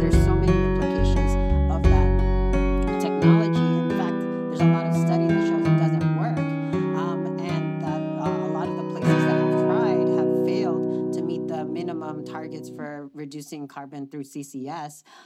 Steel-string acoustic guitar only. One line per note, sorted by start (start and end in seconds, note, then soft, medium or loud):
0.00 0.20 E3 medium
0.00 0.13 F#3 medium
0.00 0.20 B3 medium
0.00 0.20 E4 medium
0.13 0.46 F#3 medium
0.47 1.83 F#3 medium
0.82 1.15 C#4 medium
1.16 2.52 C#4 medium
1.85 3.28 F#3 medium
2.19 3.28 F#4 medium
2.53 3.28 C#4 medium
2.87 3.28 G#4 medium
3.22 4.58 E3 medium
3.55 6.36 B3 medium
3.90 5.28 G3 medium
4.59 5.65 E3 medium
4.94 5.72 E4 medium
5.29 5.72 G3 medium
5.65 6.00 D#3 medium
6.01 7.48 D#3 medium
6.37 9.07 C#4 soft
6.73 8.25 F#3 soft
7.49 9.04 D#3 medium
7.87 9.09 D#4 soft
8.25 9.06 F#3 soft
8.64 9.11 B4 soft
9.02 12.77 B2 medium
9.02 12.79 D#3 medium
9.06 12.81 F#3 medium
9.06 12.83 B3 medium
9.06 12.85 D#4 medium
9.11 12.86 B4 medium